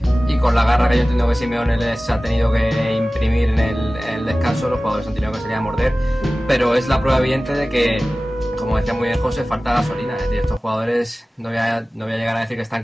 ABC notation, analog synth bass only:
X:1
M:4/4
L:1/16
Q:"Swing 16ths" 1/4=68
K:B
V:1 name="Analog synth bass" clef=bass
B,,,6 A,,, A,,, z2 B,,,2 z2 =C,,2 | C,,2 z E,, G,,, G,,,2 z2 E,,, E,,,2 =A,,,2 z =G,,, | G,,,6 F,,, F,,, z2 G,,,2 z2 ^E,,,2 |]